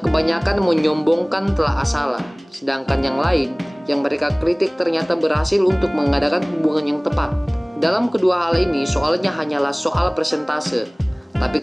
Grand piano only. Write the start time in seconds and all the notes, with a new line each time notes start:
0.02 G2 G3 A#3 F4
0.07 A4
2.86 C3 G3 A#3 D#4
2.91 C5
2.97 D5
5.67 G2 G3 A#3 F4
5.71 A4
8.51 C3 G3 A#3 D#4
8.55 C5
8.62 D5
11.34 G2 G3 A#3 F4
11.39 G#4
11.45 A4